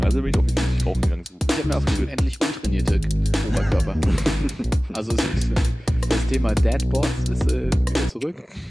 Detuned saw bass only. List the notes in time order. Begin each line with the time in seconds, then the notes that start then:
Already playing: B1
0.26 F#1
0.34 B1
0.95 B1
1.64 C#2
2.65 B1
2.88 G#1
3.49 G#1
3.95 D#2
4.03 G#1
4.64 A#1
5.33 A#1
5.88 A#1
6.34 A#1
6.57 B1
7.18 B1
7.64 F#1
7.72 B1